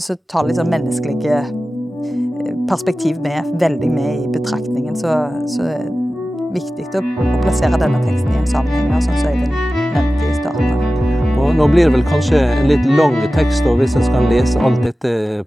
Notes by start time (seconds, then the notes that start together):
0.41 B2 B3
0.46 D4 F#4
0.66 A3
0.87 B3
1.08 A3
1.29 B3
1.50 A3
1.71 B3
1.93 D4
2.14 B3
2.35 D4
2.56 B3
2.77 F#4
2.98 E4
3.19 D4
3.40 D4
3.79 B2 B3
3.83 B3 D4
3.87 F#4
4.04 A3
4.25 B3
4.46 A3
4.67 B3
4.88 A3
5.09 B3
5.30 D4
5.52 B3
5.73 D4
5.94 B3
6.15 F#4
6.36 E4
6.57 D4
7.00 B3
7.17 B2 B3
7.21 B1 B3 D4 F#4
7.42 A3
7.63 B1 B3
7.84 B2 A3
8.05 F#2 B3
8.26 B1 A3
8.47 B3
8.69 D4
8.90 B1 B3
9.11 D4
9.32 B3
9.53 F#4
9.74 B2 E4
9.95 B1 D4
10.16 D2 D4
10.54 B2 B3
10.59 B1 B3 D4 F#4
10.80 A3
10.90 A1
11.01 A1 B3
11.22 B1 A3
11.43 B3
11.54 A1
11.64 B1 A3
11.86 B3
12.07 F#2 D4
12.28 B1 B3
12.49 D4
12.70 B3
12.81 D3
12.91 F#4
13.12 E4
13.33 B1 D4
13.76 B2 B3
13.86 B1
13.93 B2 B3
13.97 B1 B3 D4 F#4
14.18 A3
14.39 B1 B3
14.60 B2 A3
14.81 F#2 B3